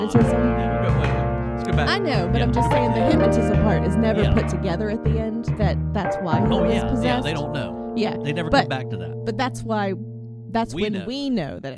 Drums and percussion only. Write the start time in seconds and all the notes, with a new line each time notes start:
0.21 cajon bass
0.65 cajon slap
0.89 cajon bass
1.04 cajon slap
1.46 cajon slap
1.72 cajon bass
1.90 cajon slap
2.14 cajon bass
2.29 cajon slap
2.71 cajon slap
3.12 cajon slap
3.54 cajon bass
3.98 cajon slap
4.22 cajon bass
4.37 cajon slap
4.79 cajon slap
5.05 cajon bass
5.23 cajon slap
5.48 cajon bass
5.61 cajon bass
6.05 cajon slap
6.46 cajon bass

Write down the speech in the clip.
hypnotism. Yeah, we'll go. Wait, wait let's go back. I know, but Yeah, I'm we'll just saying the, the hypnotism part is never Yeah. put together at the end. That that's why he oh was yeah, possessed. yeah. They don't know. Yeah, They never But- come back to that. but that's why. That's We when know. we know that